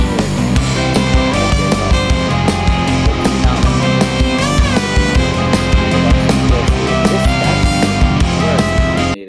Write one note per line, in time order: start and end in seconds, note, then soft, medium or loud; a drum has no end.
0.00 0.13 F1 medium
0.00 0.17 G3 loud
0.00 0.17 B3 medium
0.00 0.17 D4 loud
0.00 0.36 D4 medium
0.00 0.18 B4 loud
0.18 0.33 G1 loud
0.18 0.36 G3 medium
0.18 0.36 B3 medium
0.18 snare loud
0.18 open hi-hat medium
0.37 0.56 B1 medium
0.37 0.55 G3 medium
0.37 0.55 B3 medium
0.37 0.56 D4 medium
0.37 open hi-hat soft
0.56 0.71 C2 loud
0.56 0.74 C3 medium
0.56 0.74 E3 loud
0.56 0.74 G3 loud
0.56 0.75 B3 loud
0.56 0.75 E4 loud
0.56 0.75 G4 loud
0.56 kick loud
0.56 crash loud
0.75 0.91 C2 medium
0.75 0.94 C3 medium
0.75 0.93 E3 medium
0.75 0.95 G3 medium
0.75 0.95 B3 medium
0.75 0.96 E4 medium
0.75 0.96 G4 loud
0.75 0.93 C5 medium
0.75 crash medium
0.94 1.10 C2 medium
0.94 1.13 C3 loud
0.94 1.13 E3 loud
0.94 1.14 G3 loud
0.94 1.14 B3 loud
0.94 1.14 E4 loud
0.94 1.15 G4 loud
0.94 1.34 C5 loud
0.94 snare loud
0.94 tambourine loud
0.94 crash loud
1.14 1.29 C3 medium
1.14 1.32 C3 medium
1.14 1.32 E3 medium
1.14 1.33 G3 loud
1.14 1.33 B3 loud
1.14 1.33 E4 medium
1.14 1.33 G4 loud
1.14 kick loud
1.14 crash medium
1.32 1.48 G1 loud
1.32 1.51 G2 loud
1.32 1.51 D3 loud
1.32 1.52 F3 loud
1.32 1.52 G3 loud
1.32 1.52 B3 loud
1.32 1.51 D4 medium
1.32 1.53 G4 loud
1.32 1.51 D5 loud
1.32 crash medium
1.52 1.67 G1 medium
1.52 1.71 G2 medium
1.52 1.71 D3 medium
1.52 1.72 F3 medium
1.52 1.72 G3 medium
1.52 1.73 B3 medium
1.52 1.70 D4 medium
1.52 1.73 G4 loud
1.52 1.88 D5 loud
1.52 kick medium
1.52 crash medium
1.71 1.87 G1 loud
1.71 1.89 G2 loud
1.71 1.90 D3 medium
1.71 1.90 F3 loud
1.71 1.91 G3 loud
1.71 1.92 B3 loud
1.71 1.90 D4 loud
1.71 1.91 G4 loud
1.71 snare loud
1.71 tambourine medium
1.71 crash loud
1.90 2.06 G1 medium
1.90 2.08 G2 medium
1.90 2.09 D3 medium
1.90 2.09 F3 medium
1.90 2.09 G3 loud
1.90 2.10 B3 loud
1.90 2.09 D4 loud
1.90 2.10 G4 loud
1.90 2.27 C5 loud
1.90 kick medium
1.90 crash medium
2.09 2.25 F1 loud
2.09 2.27 F2 medium
2.09 2.28 C3 medium
2.09 2.29 F3 loud
2.09 2.29 G#3 loud
2.09 2.29 C4 medium
2.09 2.30 G#4 loud
2.09 kick loud
2.09 crash medium
2.28 2.45 F1 medium
2.28 2.47 F2 medium
2.28 2.47 C3 loud
2.28 2.48 F3 loud
2.28 2.49 G#3 loud
2.28 2.49 C4 loud
2.28 3.40 G#4 medium
2.28 2.50 G#4 medium
2.28 crash medium
2.48 2.64 F1 medium
2.48 2.66 F2 loud
2.48 2.66 C3 loud
2.48 2.67 F3 loud
2.48 2.67 G#3 loud
2.48 2.68 C4 loud
2.48 2.69 G#4 loud
2.48 snare loud
2.48 tambourine loud
2.48 crash medium
2.67 2.82 F1 medium
2.67 2.85 F2 medium
2.67 2.86 C3 medium
2.67 2.86 F3 loud
2.67 2.87 G#3 loud
2.67 2.87 C4 loud
2.67 2.88 G#4 loud
2.67 kick medium
2.67 crash medium
2.86 3.02 F1 loud
2.86 3.05 F2 loud
2.86 3.06 C3 loud
2.86 3.06 F3 loud
2.86 3.06 G#3 loud
2.86 3.07 C4 loud
2.86 3.08 G#4 loud
2.86 crash loud
3.06 3.20 F1 medium
3.06 3.24 F2 medium
3.06 3.25 C3 medium
3.06 3.25 F3 medium
3.06 3.26 G#3 medium
3.06 3.26 C4 loud
3.06 3.26 G#4 medium
3.06 kick loud
3.06 crash medium
3.24 3.40 C2 loud
3.24 3.43 F2 loud
3.24 3.44 C3 loud
3.24 3.44 F3 medium
3.24 3.45 G#3 medium
3.24 3.45 C4 loud
3.24 3.46 G#4 loud
3.24 snare loud
3.24 tambourine loud
3.24 crash loud
3.44 3.59 B1 medium
3.44 3.62 F2 medium
3.44 3.62 C3 loud
3.44 3.63 F3 loud
3.44 3.63 G#3 loud
3.44 3.63 C4 loud
3.44 3.63 G#4 loud
3.44 kick medium
3.44 crash medium
3.55 snare soft
3.63 3.78 C2 loud
3.63 3.83 C3 loud
3.63 3.83 E3 loud
3.63 3.83 G3 loud
3.63 3.84 B3 loud
3.63 3.83 C4 loud
3.63 3.85 G4 loud
3.63 kick loud
3.63 crash loud
3.81 3.97 C2 loud
3.81 4.01 C3 medium
3.81 4.01 E3 loud
3.81 4.01 G3 loud
3.81 4.02 B3 loud
3.81 4.02 C4 medium
3.81 3.99 C5 loud
3.81 crash medium
3.86 4.02 G4 loud
4.01 4.16 C2 medium
4.01 4.20 C3 loud
4.01 4.21 E3 loud
4.01 4.21 G3 loud
4.01 4.21 B3 loud
4.01 4.20 C4 loud
4.01 4.22 G4 loud
4.01 4.40 C5 loud
4.01 snare loud
4.01 tambourine loud
4.01 crash loud
4.20 4.35 C3 loud
4.20 4.39 C3 medium
4.20 4.39 E3 loud
4.20 4.39 G3 loud
4.20 4.39 B3 loud
4.20 4.38 C4 medium
4.20 4.40 G4 loud
4.20 kick loud
4.20 crash medium
4.38 4.54 G1 loud
4.38 4.58 G2 loud
4.38 4.58 D3 loud
4.38 4.59 F3 loud
4.38 4.60 G3 loud
4.38 4.60 B3 loud
4.38 4.58 D4 loud
4.38 4.61 D5 loud
4.38 crash medium
4.42 4.60 G4 loud
4.58 4.73 G1 medium
4.58 4.75 G2 medium
4.58 4.76 D3 medium
4.58 4.77 F3 medium
4.58 4.77 G3 loud
4.58 4.78 B3 medium
4.58 4.77 D4 medium
4.58 4.78 G4 medium
4.58 5.17 B4 loud
4.58 kick medium
4.58 crash medium
4.76 4.92 G1 loud
4.76 4.96 G2 loud
4.76 4.96 D3 loud
4.76 4.97 F3 loud
4.76 4.97 G3 loud
4.76 4.98 B3 loud
4.76 4.96 D4 loud
4.76 4.98 G4 loud
4.76 snare loud
4.76 tambourine medium
4.76 crash loud
4.96 5.11 D2 medium
4.96 5.15 G2 loud
4.96 5.15 D3 medium
4.96 5.15 F3 loud
4.96 5.16 G3 medium
4.96 5.16 B3 loud
4.96 5.15 D4 medium
4.96 5.16 G4 loud
4.96 kick medium
4.96 crash medium
5.06 snare soft
5.15 5.30 F1 loud
5.15 5.34 F2 medium
5.15 5.35 C3 loud
5.15 5.36 F3 medium
5.15 5.36 G#3 loud
5.15 5.37 C4 loud
5.15 5.32 C5 loud
5.15 kick loud
5.15 crash medium
5.19 5.37 G#4 loud
5.33 5.50 F1 loud
5.33 5.53 F2 medium
5.33 5.53 C3 loud
5.33 6.44 C5 loud
5.33 crash medium
5.37 5.54 F3 medium
5.37 5.55 G#3 loud
5.37 5.55 C4 loud
5.37 5.55 G#4 loud
5.53 5.68 F1 medium
5.53 5.72 F2 loud
5.53 5.72 C3 loud
5.53 5.72 F3 loud
5.53 5.73 G#3 loud
5.53 5.74 C4 loud
5.53 5.74 G#4 loud
5.53 snare loud
5.53 tambourine loud
5.53 crash medium
5.72 5.88 F1 loud
5.72 5.91 F2 medium
5.72 5.91 C3 medium
5.72 5.91 F3 loud
5.72 5.92 G#3 loud
5.72 5.93 C4 loud
5.72 5.92 G#4 medium
5.72 kick medium
5.72 crash medium
5.91 6.07 F1 loud
5.91 6.10 F2 loud
5.91 6.10 C3 loud
5.91 6.11 F3 loud
5.91 6.11 G#3 loud
5.91 6.12 C4 loud
5.91 6.12 G#4 loud
5.91 crash medium
6.10 6.26 F1 medium
6.10 6.29 F2 medium
6.10 6.29 C3 medium
6.10 6.29 F3 medium
6.10 6.30 G#3 medium
6.10 6.30 C4 loud
6.10 6.30 G#4 medium
6.10 kick loud
6.10 crash medium
6.29 6.46 C2 loud
6.29 6.47 F2 loud
6.29 6.48 C3 loud
6.29 6.49 F3 loud
6.29 6.49 G#3 loud
6.29 6.49 C4 loud
6.29 6.49 G#4 loud
6.29 snare loud
6.29 tambourine medium
6.29 crash loud
6.48 6.64 F1 medium
6.48 6.67 F2 medium
6.48 6.66 C3 medium
6.48 6.67 F3 medium
6.48 6.67 G#3 loud
6.48 6.68 C4 loud
6.48 6.68 G#4 medium
6.48 kick medium
6.48 crash medium
6.67 6.83 C2 loud
6.67 6.85 C3 medium
6.67 6.86 E3 medium
6.67 6.86 G3 loud
6.67 6.87 B3 loud
6.67 6.88 C4 loud
6.67 6.87 G4 loud
6.67 kick loud
6.67 crash loud
6.86 7.03 C2 loud
6.86 7.04 C3 medium
6.86 7.04 E3 medium
6.86 7.05 G3 loud
6.86 7.05 B3 medium
6.86 7.08 C4 medium
6.86 7.06 G4 loud
6.86 7.05 E5 medium
6.86 crash medium
7.05 7.22 C2 medium
7.05 7.23 C3 loud
7.05 7.24 E3 loud
7.05 7.24 G3 loud
7.05 7.25 B3 loud
7.05 7.25 G4 loud
7.05 7.27 E5 loud
7.05 snare loud
7.05 tambourine loud
7.05 crash loud
7.09 7.26 C4 loud
7.24 7.43 C3 loud
7.24 7.40 C3 medium
7.24 7.43 E3 loud
7.24 7.43 G3 medium
7.24 7.44 B3 loud
7.24 7.44 C4 medium
7.24 7.44 G4 loud
7.24 7.63 F5 loud
7.24 kick medium
7.24 crash medium
7.44 7.60 G1 loud
7.44 7.61 G2 loud
7.44 7.61 D3 loud
7.44 7.62 F3 loud
7.44 7.62 G3 loud
7.44 7.63 B3 loud
7.44 7.64 D4 medium
7.44 7.63 G4 loud
7.44 crash loud
7.62 7.78 G1 medium
7.62 7.81 G2 medium
7.62 7.81 D3 medium
7.62 7.81 F3 loud
7.62 7.82 G3 medium
7.62 7.83 B3 medium
7.62 7.83 D4 medium
7.62 7.83 G4 medium
7.62 8.17 F5 loud
7.62 kick medium
7.62 crash medium
7.82 7.97 G1 loud
7.82 8.00 G2 loud
7.82 8.00 D3 loud
7.82 8.01 F3 loud
7.82 8.01 G3 loud
7.82 8.02 B3 loud
7.82 8.02 D4 loud
7.82 8.02 G4 loud
7.82 snare loud
7.82 tambourine loud
7.82 crash loud
8.01 8.17 E1 medium
8.01 8.19 G2 medium
8.01 8.20 D3 medium
8.01 8.20 F3 loud
8.01 8.20 G3 medium
8.01 8.20 B3 medium
8.01 8.20 D4 loud
8.01 8.21 G4 loud
8.01 kick medium
8.01 crash medium
8.20 8.35 F1 loud
8.20 8.38 F2 loud
8.20 8.39 C3 medium
8.20 8.40 F3 loud
8.20 8.40 G#3 loud
8.20 8.41 C4 loud
8.20 8.41 G#4 loud
8.20 kick loud
8.20 crash loud
8.39 8.55 F1 loud
8.39 8.57 F2 medium
8.39 8.58 C3 loud
8.39 8.58 F3 medium
8.39 8.59 G#3 loud
8.39 8.59 C4 loud
8.39 8.60 G#4 loud
8.39 8.57 E5 medium
8.39 crash medium
8.58 8.74 F1 loud
8.58 8.77 F2 loud
8.58 8.77 C3 loud
8.58 8.78 F3 loud
8.58 8.78 G#3 loud
8.58 8.79 C4 loud
8.58 8.78 G#4 loud
8.58 8.97 E5 loud
8.58 snare loud
8.58 tambourine loud
8.58 crash medium
8.78 8.93 F1 medium
8.78 8.96 F2 loud
8.78 8.97 C3 loud
8.78 8.97 F3 medium
8.78 8.97 G#3 loud
8.78 8.98 C4 loud
8.78 8.99 G#4 loud
8.78 kick medium
8.78 crash medium
8.96 9.12 F1 loud
8.96 9.14 F2 loud
8.96 9.14 C3 loud
8.96 9.14 F3 loud
8.96 9.14 G#3 loud
8.96 9.14 C4 loud
8.96 9.14 F5 loud
8.96 crash medium
9.00 9.14 G#4 loud